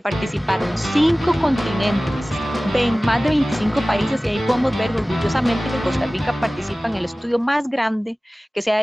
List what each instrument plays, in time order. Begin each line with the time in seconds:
0.11 fingered electric bass A1, overdriven electric guitar A2 A3, kick, ride
0.24 muted fingered electric bass stroke, muted overdriven electric guitar stroke
0.36 kick, ride
0.48 fingered electric bass A2, overdriven electric guitar A3 A4, snare
0.60 fingered electric bass A1, overdriven electric guitar A2, snare, clap, ride
0.72 fingered electric bass A1, overdriven electric guitar A2
0.83 fingered electric bass G2, overdriven electric guitar G3 G4, ride
0.98 fingered electric bass A1, overdriven electric guitar A2
1.09 kick, ride
1.20 fingered electric bass E2, overdriven electric guitar E3 E4
1.34 kick, ride
1.45 fingered electric bass A1, overdriven electric guitar A2
1.55 fingered electric bass A1, overdriven electric guitar A2 A3, snare, clap, ride
1.83 snare, ride
1.93 fingered electric bass C2, overdriven electric guitar C3 C4
2.07 kick, ride
2.19 fingered electric bass A1, overdriven electric guitar A2
2.31 fingered electric bass D2, overdriven electric guitar D3 D4, kick, ride
2.42 snare
2.54 snare, clap, ride
2.67 fingered electric bass G1, overdriven electric guitar G2 G3
2.79 ride
2.91 muted overdriven electric guitar stroke, muted fingered electric bass stroke
3.03 fingered electric bass C2, overdriven electric guitar C3 C4, kick, ride
3.27 muted overdriven electric guitar stroke, muted fingered electric bass stroke, kick, ride
3.40 fingered electric bass D2, overdriven electric guitar D3 D4
3.52 fingered electric bass A1, overdriven electric guitar A2, snare, clap, ride
3.63 fingered electric bass A1, overdriven electric guitar A2
3.75 fingered electric bass A1, overdriven electric guitar A2 A3, snare, ride
4.00 fingered electric bass A1, overdriven electric guitar A2 A3, kick, ride
4.13 muted overdriven electric guitar stroke, muted fingered electric bass stroke
4.24 kick, ride
4.36 fingered electric bass A2, overdriven electric guitar A3 A4
4.48 fingered electric bass A1, overdriven electric guitar A2, snare, clap, ride
4.61 fingered electric bass A1, overdriven electric guitar A2
4.73 fingered electric bass G2, overdriven electric guitar G3 G4, ride
4.85 fingered electric bass A1, overdriven electric guitar A2
4.97 kick, ride
5.10 fingered electric bass E2, overdriven electric guitar E3 E4
5.21 kick, ride
5.35 fingered electric bass A1, overdriven electric guitar A2
5.45 fingered electric bass A1, overdriven electric guitar A2 A3, snare, clap, ride
5.69 snare, ride
5.83 fingered electric bass C2, overdriven electric guitar C3 C4
5.93 kick, ride
6.08 fingered electric bass A1, overdriven electric guitar A2
6.18 fingered electric bass D2, overdriven electric guitar D3 D4, kick, ride
6.42 snare, clap, ride
6.56 fingered electric bass G1, overdriven electric guitar G2 G3
6.67 fingered electric bass E2, overdriven electric guitar E3 E4, kick, clap, ride
6.91 kick, snare
7.16 snare
7.28 snare
7.41 fingered electric bass C2, overdriven electric guitar C3 C4, snare, clap
7.54 fingered electric bass A1, overdriven electric guitar A2 A3
7.65 fingered electric bass D2, overdriven electric guitar D3 D4, snare
7.77 fingered electric bass E2, overdriven electric guitar E3 E4, snare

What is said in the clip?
participaron cinco continentes más de 25 países y ahí podemos ver orgullosamente que Costa Rica participa en el estudio más grande que se ha